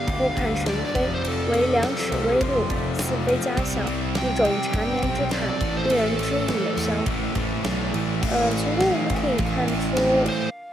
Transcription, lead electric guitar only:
0.00 0.63 F5 medium
0.69 0.82 D5 medium
0.85 1.11 D5 medium
1.14 1.28 C5 medium
1.28 2.39 A4 loud
4.18 5.30 G5 loud
5.33 5.47 D5 medium
5.49 5.76 D5 medium
5.77 5.91 C5 medium
5.91 7.04 A4 loud
10.29 10.51 C5 medium

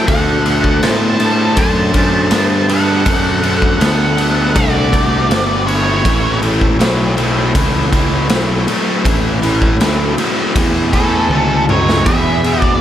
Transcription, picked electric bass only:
0.08 0.81 D2 medium
0.83 1.55 A2 medium
1.57 2.30 F#2 medium
2.32 3.05 G2 medium
3.06 3.79 F#2 medium
3.81 4.54 D2 medium
4.56 5.29 C2 medium
5.30 6.03 G1 medium
6.05 6.78 A1 medium
6.80 7.53 B1 medium
7.55 8.28 C#2 medium
8.30 8.65 B1 medium
8.69 muted picked electric bass stroke soft
9.05 9.78 A1 medium
9.80 10.15 D2 medium
10.17 muted picked electric bass stroke soft
10.55 11.28 E2 medium
11.30 12.03 C#2 medium
12.06 12.78 E2 medium

